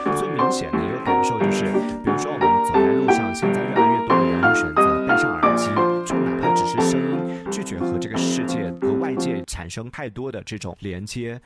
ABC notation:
X:1
M:2/4
L:1/8
Q:1/4=89
K:Fmix
V:1 name="Upright piano"
[dd'] [cc']2 [Bb]- | [Bb]3 [Bb] | [Aa] [Gg]2 [Bb] | [cc'] [ff'] [ee'] [ff'] |
[dd'] [cc']2 [Bb] | [Aa]4- | [Aa]2 z2 |]
V:2 name="Upright piano"
[D,,D,] [CD^F] [A,,,A,,] [CDF] | [G,,,G,,] [B,DG] [D,,D,] [B,DG] | [C,,C,] [B,=E] [G,,,G,,] [B,EG] | [F,,,F,,] [A,EF] [C,,C,] [A,EF] |
[B,,,B,,] [F,DF] [F,,,F,,] [F,DF] | [F,,,F,,] [F,CF] [C,,C,] [F,CF] | [F,,,F,,] [F,CF] [C,,C,] [F,CF] |]